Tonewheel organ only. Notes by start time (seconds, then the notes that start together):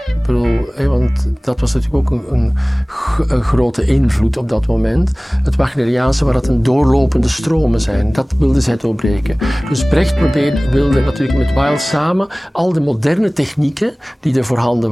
6.26 A2 E3
6.43 G3 A3 C4
6.64 A2 E3
7.01 A2 E3
7.17 G3 A3 C4
7.38 A2 E3
7.75 A2 E3
7.92 G3 A3 C4
8.12 A2 E3
8.51 A2 E3
8.67 G3 A3 C4
9.25 A2 E3
9.41 G3 A3 C4
9.63 A2 E3
10.00 A2 E3
10.16 G3 A3 C4
10.38 A2 E3
10.75 A2 E3
10.92 G3 A3 C4
11.13 A2 E3
11.49 A2 E3
11.65 G3 A3 C4